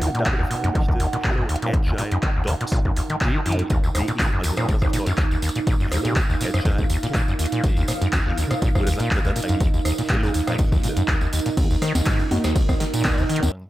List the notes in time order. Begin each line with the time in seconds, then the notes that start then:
Already playing: D#4 A#4 F#5
0.01 D#2, open hi-hat
0.15 A#2, closed hi-hat
0.26 D#2, kick, clap, closed hi-hat
0.39 D#2
0.50 A#2, open hi-hat
0.64 F#2, closed hi-hat
0.75 D#3, kick, closed hi-hat
0.88 D#2, kick
1.00 D#2, open hi-hat
1.13 A#2, closed hi-hat
1.24 A#2, kick, clap
1.38 F#2
1.49 D#2, open hi-hat
1.56 closed hi-hat
1.62 A#2, closed hi-hat
1.73 D#2, kick, closed hi-hat
1.87 D#2
1.98 A#2, open hi-hat
2.12 F#2, closed hi-hat
2.23 D#3, kick, clap, closed hi-hat
2.36 D#2
2.47 D#2, open hi-hat
2.61 A#2, closed hi-hat
2.72 A#2, kick, closed hi-hat
2.85 F#2, kick
2.96 D#2, open hi-hat
3.10 D#3, closed hi-hat
3.21 C#3, kick, clap, closed hi-hat
3.34 D#3
3.46 F#2, open hi-hat
3.52 closed hi-hat
3.59 F2, closed hi-hat
3.70 D#2, kick, closed hi-hat, tambourine
3.84 D#2, tambourine
3.95 D#2, cross-stick, open hi-hat, tambourine
4.08 A#2, closed hi-hat, tambourine
4.19 A#2, kick, clap, closed hi-hat, tambourine
4.33 F#2
4.43 D#2, open hi-hat, tambourine
4.56 A#2, cross-stick, closed hi-hat, tambourine
4.68 D#2, kick, closed hi-hat, tambourine
4.82 D#2 F5, kick, cross-stick, tambourine
4.93 A#2, open hi-hat, tambourine
5.06 F#2, closed hi-hat, tambourine
5.17 D#2, kick, clap, tambourine
5.31 D#2, tambourine
5.42 D#2, open hi-hat, tambourine
5.49 closed hi-hat
5.55 A#2, closed hi-hat, tambourine
5.67 A#2, kick, closed hi-hat, tambourine
5.80 F#2, tambourine
5.92 D#2, cross-stick, open hi-hat, tambourine
6.05 A#2, closed hi-hat, tambourine
6.16 D#2, kick, clap, closed hi-hat, tambourine
6.29 D#2, tambourine
6.41 A#2, open hi-hat, tambourine
6.54 F#2, cross-stick, closed hi-hat, tambourine
6.65 D#2, kick, closed hi-hat, tambourine
6.78 D#2, kick, tambourine
6.90 D#2, open hi-hat, tambourine
7.03 A#2, closed hi-hat, tambourine
7.14 A#2, kick, clap, tambourine
7.28 F#2, tambourine
7.39 D#2, open hi-hat, tambourine
7.46 closed hi-hat
7.52 A#2, closed hi-hat, tambourine
7.64 D#2, kick, closed hi-hat, tambourine
7.77 D#2, tambourine
7.88 A#2, cross-stick, open hi-hat, tambourine
8.02 F#2, closed hi-hat, tambourine
8.13 D#2, kick, clap, closed hi-hat, tambourine
8.26 D#2
8.37 D#2, open hi-hat, tambourine
8.51 A#2, cross-stick, closed hi-hat, tambourine
8.62 A#2, kick, closed hi-hat, tambourine
8.75 F#2, kick, cross-stick, tambourine
8.87 D#2, open hi-hat, tambourine
8.99 A#2, closed hi-hat, tambourine
9.11 D#2, kick, clap, tambourine
9.25 D#2, tambourine
9.36 A#2, open hi-hat, tambourine
9.42 closed hi-hat
9.48 F#2, closed hi-hat, tambourine
9.60 D#2, kick, closed hi-hat, tambourine
9.74 D#2, tambourine
9.85 D#2, cross-stick, open hi-hat, tambourine
9.98 A#2, closed hi-hat, tambourine
10.09 A#2, kick, clap, closed hi-hat, tambourine
10.23 F#2, tambourine
10.34 D#2, open hi-hat, tambourine
10.47 A#2, cross-stick, closed hi-hat, tambourine
10.58 D#2, kick, closed hi-hat, tambourine
10.72 D#2, kick, tambourine
10.83 A#2, open hi-hat, tambourine
10.97 F#2, closed hi-hat, tambourine
11.08 D#2, kick, clap, closed hi-hat, tambourine
11.21 D#2, tambourine
11.33 D#2, open hi-hat, tambourine
11.39 closed hi-hat
11.46 A#2, closed hi-hat, tambourine
11.57 D#2, kick, closed hi-hat, ride, tambourine, high conga
11.71 D#2, tambourine
11.82 D#3, cross-stick, snare, open hi-hat
11.95 D#2, snare, closed hi-hat, tambourine, high conga
12.05 G#2, kick, clap, closed hi-hat, ride, tambourine
12.20 D#2, tambourine
12.24 F#5
12.31 F#2 A#3 D#4 F#4, open hi-hat, high conga
12.44 D#2, cross-stick, snare, closed hi-hat, tambourine
12.56 kick, closed hi-hat, ride, tambourine
12.69 D#2, kick, cross-stick, tambourine, high conga
12.80 D#3, snare, open hi-hat
12.94 A#2, closed hi-hat, tambourine
13.05 D#2, kick, clap, ride, tambourine, high conga
13.18 D#2, tambourine
13.29 D#3, open hi-hat
13.36 closed hi-hat
13.43 D#2, closed hi-hat, tambourine, high conga